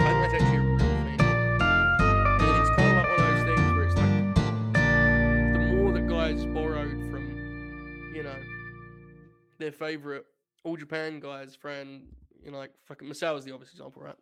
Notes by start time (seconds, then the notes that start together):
Already playing: A#4
0.00 A#1 D3 F3 A#3 D4 G4
0.39 C2 D3 F3 A#3 D4 G4
0.79 D2 D3 F3 A#3 D4 G4
1.18 A#1 D3 F3 A#3 D4 G4 D5
1.59 F1 F3 C4 D#4 A4 F5
1.99 G1 F3 C4 D#4 A4 D#5
2.25 D5
2.39 A1 F3 C4 D#4 A4 D#5
2.78 C2 F3 C4 D#4 A4 D#5
3.04 D5
3.17 A#1 D3 F3 A#3 D4 G4
3.57 F2 D3 F3 A#3 D4 G4
3.96 G2 D3 F3 A#3 D4 G4
4.36 A2 D3 F3 A#3 D4 G4
4.74 A#1 A#2 D3 F3 A#3 D4 G4 D5